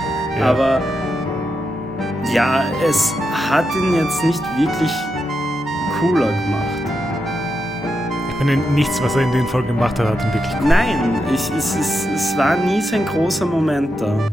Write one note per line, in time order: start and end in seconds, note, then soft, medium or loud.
0.00 0.73 D#2 medium
0.00 0.03 D#3 medium
0.00 0.73 D#3 medium
0.00 0.73 G3 medium
0.00 0.26 A#5 medium
0.04 0.73 A#3 medium
0.04 0.74 G4 medium
0.30 0.52 G5 medium
0.55 0.76 D#5 medium
0.76 0.97 A#1 medium
0.76 0.97 A#2 medium
0.76 0.97 D#3 medium
0.76 0.97 G3 medium
0.76 0.97 A#3 medium
0.76 0.97 G4 medium
0.76 1.23 D5 medium
1.01 1.22 D2 medium
1.01 1.22 D3 medium
1.01 1.22 F#3 medium
1.01 1.22 A3 medium
1.01 1.22 F#4 medium
1.24 1.94 A1 medium
1.24 1.95 A2 medium
1.24 1.94 D3 medium
1.24 1.94 F#3 medium
1.24 1.95 A3 medium
1.24 1.96 F#4 medium
1.96 2.67 G1 medium
1.96 2.67 G2 medium
1.96 2.66 D3 medium
1.96 2.67 G3 medium
1.96 2.67 A#3 medium
1.96 2.10 G5 medium
2.01 2.68 G4 medium
2.23 2.34 A#5 medium
2.36 2.69 A#5 medium
2.70 2.91 D2 medium
2.70 2.91 D3 medium
2.70 2.91 G3 medium
2.70 2.91 A#3 medium
2.70 2.91 G4 medium
2.70 2.83 C6 medium
2.84 3.17 C#6 loud
2.94 3.15 A1 medium
2.94 3.15 A2 medium
2.94 3.15 C#3 medium
2.94 3.15 G3 medium
2.94 3.15 A3 medium
2.94 3.15 E4 medium
3.16 3.88 E1 medium
3.16 3.88 E2 medium
3.16 3.87 C#3 medium
3.16 3.88 G3 medium
3.16 3.88 A3 medium
3.16 3.89 E4 medium
3.16 3.70 A5 medium
3.69 4.18 D6 loud
3.73 3.80 B1 medium
3.80 3.86 C2 medium
3.85 3.92 C#2 medium
3.85 4.60 D3 medium
3.90 4.61 D2 medium
3.90 4.60 F#3 medium
3.90 4.61 A3 medium
3.90 4.62 F#4 medium
4.19 4.29 A#5 medium
4.43 4.64 G5 medium
4.65 4.86 A1 medium
4.65 4.86 A2 medium
4.65 4.86 D3 medium
4.65 4.86 F#3 medium
4.65 4.86 A3 medium
4.65 4.86 F#4 medium
4.65 5.17 F#5 medium
5.13 5.84 D2 medium
5.13 5.83 D3 medium
5.13 5.84 F#3 medium
5.13 5.84 A3 medium
5.13 5.85 F#4 medium
5.13 5.21 A5 medium
5.29 5.62 C6 loud
5.66 5.75 E2 soft
5.66 6.10 A#5 medium
5.74 5.81 F2 medium
5.81 5.87 F#2 medium
5.81 6.56 D3 medium
5.86 6.57 G1 medium
5.86 6.57 G2 medium
5.86 6.57 G3 medium
5.86 6.58 A#3 medium
5.86 6.58 G4 medium
6.15 6.83 G5 medium
6.60 6.81 D2 medium
6.60 6.81 D3 medium
6.60 6.82 G3 medium
6.60 6.81 A#3 medium
6.60 6.82 G4 medium
6.85 7.06 A1 medium
6.85 7.06 A2 medium
6.85 7.06 C3 medium
6.85 7.06 F3 medium
6.85 7.06 A3 medium
6.85 7.06 F4 medium
6.85 7.11 F5 medium
7.08 7.79 A1 medium
7.08 7.79 A2 medium
7.08 7.78 C3 medium
7.08 7.79 F3 medium
7.08 7.80 A3 medium
7.12 7.81 F4 medium
7.12 7.17 F5 medium
7.25 7.86 G5 medium
7.81 8.52 A#1 medium
7.81 8.52 A#2 medium
7.81 8.51 D3 medium
7.81 8.52 G#3 medium
7.81 8.53 A#3 medium
7.85 8.53 F4 medium
7.85 8.07 G#5 medium
8.10 8.78 C6 medium
8.56 8.77 F1 medium
8.56 8.77 F2 medium
8.56 8.77 D3 medium
8.56 8.77 G#3 medium
8.56 8.77 A#3 medium
8.56 8.77 F4 medium
8.80 9.01 B1 medium
8.80 9.01 B2 medium
8.80 9.01 D3 medium
8.80 9.01 G3 medium
8.80 9.01 B3 medium
8.80 9.01 G4 medium
8.80 9.51 B5 medium
9.03 9.74 B1 medium
9.03 9.74 B2 medium
9.03 9.73 D3 medium
9.03 9.74 G3 medium
9.03 9.74 B3 medium
9.07 9.75 G4 medium
9.76 10.47 C2 medium
9.76 10.47 C3 medium
9.76 10.46 G3 medium
9.76 10.47 C4 medium
9.76 10.46 D4 medium
9.76 10.48 D#4 medium
9.80 9.90 D5 medium
10.04 10.09 F5 medium
10.18 10.53 F5 medium
10.50 10.71 G1 medium
10.50 10.71 G2 medium
10.50 10.71 D3 medium
10.50 10.71 G3 medium
10.50 10.71 C4 medium
10.50 10.71 D#4 medium
10.50 10.58 G5 loud
10.65 11.01 A5 loud
10.74 10.95 D2 medium
10.74 10.95 D3 medium
10.74 10.95 F#3 medium
10.74 10.95 A3 medium
10.74 10.95 F#4 medium
10.98 11.68 A1 medium
10.98 11.68 A2 medium
10.98 11.67 D3 medium
10.98 11.67 F#3 medium
10.98 11.68 A3 medium
10.98 11.69 F#4 medium
11.02 11.07 F#5 medium
11.14 11.18 A5 loud
11.25 11.47 D5 medium
11.51 11.59 E2 medium
11.51 11.61 F#5 medium
11.59 11.65 F2 medium
11.65 11.71 F#2 medium
11.65 12.39 D3 medium
11.70 12.40 G1 medium
11.70 12.40 G2 medium
11.70 12.40 G3 medium
11.70 12.40 A#3 medium
11.70 12.41 G4 medium
11.74 11.79 G5 medium
11.80 11.86 A5 medium
11.89 13.16 G5 medium
12.44 12.65 D2 medium
12.44 12.65 D3 medium
12.44 12.65 G3 medium
12.44 12.65 A#3 medium
12.44 12.65 G4 medium
12.92 13.64 G1 medium
12.92 13.64 G2 medium
12.92 13.63 D3 medium
12.92 13.64 G3 medium
12.92 13.65 A#3 medium
12.92 13.65 G4 medium
13.68 13.88 G1 soft
13.68 13.89 G2 soft
13.68 13.88 D3 soft
13.68 13.89 G3 soft
13.68 13.89 A#3 soft
13.68 13.89 G4 soft
13.90 14.28 D2 medium
13.90 13.92 D3 medium
13.90 14.28 D3 medium
13.90 14.28 G3 medium
13.90 14.28 A#3 medium
13.90 14.28 G4 medium
14.18 14.28 D5 medium